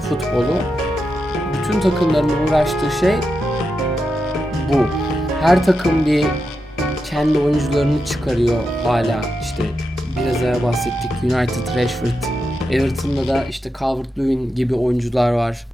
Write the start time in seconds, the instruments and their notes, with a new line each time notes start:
0.03 fingered electric bass G#1, grand piano F#3 F#4 G#4, short guiro, maracas
0.22 trumpet D#5, high bongo, long guiro, claves, maracas
0.41 fingered electric bass A#1, grand piano F#3 F#4 G#4, high bongo, maracas
0.47 low conga
0.59 fingered electric bass C#2, trumpet A#4, high bongo, low bongo, short guiro, maracas
0.72 low conga
0.78 grand piano C#3 C#4 C#5, high bongo, short guiro, claves, maracas
0.85 low conga
0.97 grand piano C#3 C#4 C#5, trumpet G#4, high bongo, high conga, long guiro, maracas
1.16 high bongo, high conga, maracas
1.34 grand piano F3 F4 G#4, high bongo, high conga, short guiro, claves, maracas
1.53 fingered electric bass G#1, high bongo, high conga, short guiro, maracas
1.72 grand piano F3 F4 G#4, trumpet A#4, high bongo, high conga, low conga, long guiro, claves, maracas
1.91 grand piano F3 F4 G#4, trumpet C5, high conga, low conga, maracas
2.09 fingered electric bass A#1, trumpet A#4, high bongo, low bongo, high conga, short guiro, maracas
2.28 grand piano C#3 C#4 C#5, high bongo, short guiro, maracas
2.47 trumpet G#4, high bongo, high conga, long guiro, claves, maracas
2.66 grand piano F3 F4 G#4, high bongo, high conga, maracas
2.85 high bongo, high conga, short guiro, maracas
3.03 fingered electric bass D#2, grand piano G3 G4 A#4, short guiro, maracas
3.22 trumpet A#4, high bongo, high conga, long guiro, claves, maracas
3.41 fingered electric bass A#1, grand piano G3 G4 A#4, trumpet C5, high bongo, high conga, maracas
3.59 fingered electric bass G#1, trumpet F4, high bongo, low bongo, high conga, short guiro, maracas
3.78 grand piano C3 C4 C5, high bongo, high conga, short guiro, claves, maracas
3.97 grand piano C3 C4 C5, trumpet D#4, high bongo, high conga, long guiro, maracas
4.16 high bongo, maracas
4.34 grand piano D#3 D#4 G4, high bongo, high conga, short guiro, claves, maracas
4.53 fingered electric bass D#2, high bongo, high conga, short guiro, maracas
4.72 grand piano D#3 D#4 G4, trumpet G4, high bongo, high conga, low conga, long guiro, claves, maracas
4.91 grand piano D#3 D#4 G5, high conga, maracas
4.98 trumpet G#4
5.09 fingered electric bass C#2, high bongo, low bongo, high conga, short guiro, maracas
5.28 grand piano C#3 C#4 C#5, trumpet D#4, high bongo, high conga, short guiro, maracas
5.47 fingered electric bass C#2, grand piano B3 C#4 F4, trumpet G#4, low bongo, low conga, long guiro, claves, maracas
5.84 fingered electric bass C#2, grand piano B3 C#4 F4, trumpet G#4, low bongo, low conga, claves, maracas
6.22 fingered electric bass D2, grand piano C4 D4 F#4, trumpet F#4, low bongo, low conga, long guiro, claves, maracas
6.78 fingered electric bass D2, grand piano C4 D4 F#4, trumpet F#4, low bongo, low conga, long guiro, claves, maracas
6.97 high bongo, high conga, long guiro, maracas
7.16 grand piano D5, high bongo, high conga, maracas
7.34 high bongo, high conga, short guiro, claves, maracas
7.53 fingered electric bass D2, grand piano A3 B3 E4, high bongo, high conga, short guiro, maracas
7.72 grand piano E5, high bongo, high conga, low conga, long guiro, claves, maracas
7.91 high conga, maracas
8.09 fingered electric bass C#2, high bongo, low bongo, high conga, short guiro, maracas
8.28 high bongo, high conga, short guiro, maracas
8.47 grand piano F3 B3 D#4, high bongo, long guiro, claves, maracas
8.66 grand piano D#5, high bongo, high conga, maracas
8.85 high bongo, high conga, short guiro, maracas
9.03 fingered electric bass G#1, grand piano F3 B3 D#4, short guiro, maracas
9.22 grand piano F5, high bongo, high conga, long guiro, claves, maracas
9.41 fingered electric bass C#2, high bongo, high conga, maracas
9.59 fingered electric bass D#2, high bongo, low bongo, high conga, short guiro, maracas
9.78 high bongo, short guiro, claves, maracas
9.97 high bongo, high conga, long guiro, maracas
10.16 grand piano F3 G3 D4 F5, high bongo, high conga, maracas
10.35 high bongo, high conga, short guiro, claves, maracas
10.53 fingered electric bass A#1, high bongo, high conga, short guiro, maracas
10.72 grand piano G5, high bongo, high conga, low conga, long guiro, claves, maracas
10.92 high conga, low conga, maracas
11.10 fingered electric bass F#1, high bongo, low bongo, high conga, short guiro, maracas
11.29 high bongo, high conga, short guiro, maracas
11.48 grand piano E3 A3 C4, high bongo, high conga, long guiro, claves, maracas
11.67 grand piano F#5, high bongo, high conga, maracas
11.86 high bongo, high conga, short guiro, maracas
12.04 fingered electric bass B1, low conga, short guiro, maracas
12.22 grand piano F#3 A3 D#4 A5, high bongo, long guiro, claves, maracas
12.41 fingered electric bass D#2, high bongo, low conga, maracas
12.60 fingered electric bass E2, high bongo, low bongo, low conga, short guiro, maracas
12.79 high bongo, low conga, short guiro, claves, maracas
12.98 high bongo, high conga, long guiro, maracas
13.17 high bongo, high conga, maracas
13.35 high bongo, high conga, short guiro, claves, maracas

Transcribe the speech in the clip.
futbolu. Bütün takımların da uğraştığı şey bu. Her takım bir kendi oyuncularını çıkarıyor hala. İşte biraz evvel bahsettik. United, Rashford, Everton'da da işte Calvert-Lewin gibi oyuncular var.